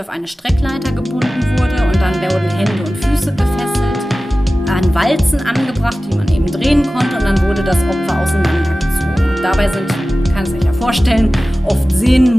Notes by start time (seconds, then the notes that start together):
0.48 G#1 D#3 G#3 C4 F4, kick, closed hi-hat
0.69 closed hi-hat
0.85 G#1, closed hi-hat
1.05 closed hi-hat
1.21 D#4, snare, closed hi-hat
1.42 G#1, closed hi-hat
1.58 kick, closed hi-hat
1.77 G#1, closed hi-hat
1.94 F4, kick, closed hi-hat
2.14 closed hi-hat
2.29 G#2 D#3 G#3 C4 F4, closed hi-hat
2.50 closed hi-hat
2.66 snare, closed hi-hat
2.86 closed hi-hat
3.02 G#1 F4, closed hi-hat
3.22 G#1, closed hi-hat
3.37 D#3 G#3 C4 F4 G#4, kick, closed hi-hat
3.59 closed hi-hat
3.75 G#1, closed hi-hat
3.95 snare, closed hi-hat
4.11 snare, closed hi-hat
4.31 G#1, closed hi-hat
4.47 kick, closed hi-hat
4.67 G#1, closed hi-hat
4.83 kick, closed hi-hat
5.03 closed hi-hat
5.18 G#1 D#3 G#3 C4 F4, kick, closed hi-hat
5.39 closed hi-hat
5.55 snare, closed hi-hat
5.75 G#1, closed hi-hat
5.92 closed hi-hat
6.12 G#2, closed hi-hat
6.26 D#1 D#3 G3 C#4 F4, kick, closed hi-hat
6.48 closed hi-hat
6.64 D#1 F4, closed hi-hat
6.84 closed hi-hat
7.01 G4, snare, closed hi-hat
7.20 D#1, closed hi-hat
7.36 kick, closed hi-hat
7.56 D#1, closed hi-hat
7.72 F4, kick, closed hi-hat
7.92 closed hi-hat
8.07 D#2 D#3 G3 C#4 F4 G4, closed hi-hat
8.28 closed hi-hat
8.45 snare, closed hi-hat
8.65 closed hi-hat
8.81 D#1 G4, closed hi-hat
9.01 D#1, closed hi-hat
9.16 D#3 G3 C#4 F4 A#4, kick, closed hi-hat
9.37 closed hi-hat
9.53 D#1, closed hi-hat
9.73 snare, closed hi-hat
9.90 snare, closed hi-hat
10.09 D#1, closed hi-hat
10.25 kick, closed hi-hat
10.45 D#1, closed hi-hat
10.62 kick, closed hi-hat
10.81 closed hi-hat
10.97 C#2 D#3 G3 C#4 F4, kick, closed hi-hat
11.18 D#1, closed hi-hat
11.34 snare, closed hi-hat
11.54 closed hi-hat
11.70 C#2, closed hi-hat
11.90 closed hi-hat
12.05 G#1 D#3 G#3 C4 F4, kick, closed hi-hat
12.26 closed hi-hat